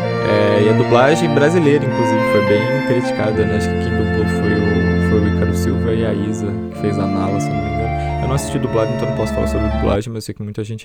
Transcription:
<<
  \new Staff \with { instrumentName = "Violin" } { \time 12/8 \key f \major \tempo 4. = 72 d''4 e''8 f''8 g''4 a''8 bes''8 c'''8 a''4 g''8 | f''1~ f''4. r8 | \key d \minor d''4 e''8 f''8 g''8 bes''8 a''8 bes''4 a''4 g''8 | }
  \new Staff \with { instrumentName = "Flute" } { \time 12/8 \key f \major bes'4. d''4 r8 c''2. | a'1~ a'4~ a'16 r8. | \key d \minor f''2. e''2. | }
  \new Staff \with { instrumentName = "Pipe organ" } { \time 12/8 \key f \major <bes f' d''>2. <a f' c''>4. <bes e' c''>4. | <a f' c''>1. | \key d \minor <a f' d''>2. <a e' e''>2. | }
  \new Staff \with { instrumentName = "Pipe organ" } { \clef bass \time 12/8 \key f \major bes,2. c4. c4. | f,1~ f,4. r8 | \key d \minor d4. d,4. cis4. cis,4. | }
  \new Staff \with { instrumentName = "Cello" } { \clef bass \time 12/8 \key f \major bes,2. c4. c4. | f,1~ f,4. r8 | \key d \minor d4. d,4. cis4. cis,4. | }
>>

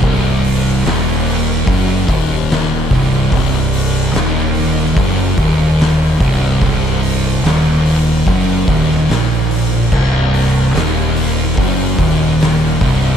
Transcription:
<<
  \new Staff \with { instrumentName = "Distorted electric guitar" } { \clef bass \time 4/4 \key c \minor \tempo 4 = 73 c,4 ees,4 fis,8 ees,4 c,8 | c,4 ees,4 fis,8 ees,4 c,8 | c,4 ees,4 fis,8 ees,8 bes,4 | c,4 ees,4 fis,8 ees,4 c,8 | }
  \new Staff \with { instrumentName = "Distorted electric guitar" } { \clef bass \time 4/4 \key c \minor c,4 ees,4 fis,8 ees,4 c,8 | c,4 ees,4 fis,8 ees,4 c,8 | c,4 ees,4 fis,8 ees,8 bes,4 | c,4 ees,4 fis,8 ees,4 c,8 | }
  \new Staff \with { instrumentName = "Fingered electric bass" } { \clef bass \time 4/4 \key c \minor c,,4 ees,,4 fis,,8 ees,,4 c,,8 | c,,4 ees,,4 fis,,8 ees,,4 c,,8 | c,,4 ees,,4 fis,,8 ees,,8 bes,,4 | c,,4 ees,,4 fis,,8 ees,,4 c,,8 | }
  \new DrumStaff \with { instrumentName = "Drums" } \drummode { \time 4/4 <hho bd>8 hho8 <hho sn>8 hho8 <hho bd>8 <hho bd>8 <hho sn>8 <hho bd>8 | <hho bd>8 hho8 <hho sn>8 hho8 <hho bd>8 <hho bd>8 <hho sn>8 <hho bd>8 | <hho bd>8 hho8 <hho sn>8 hho8 <hho bd>8 <hho bd>16 sn16 <hho sn>8 hho8 | <cymc bd>8 hho8 <hho sn>8 hho8 <hho bd>8 <hho bd>8 <hho sn>8 <hho bd>8 | }
>>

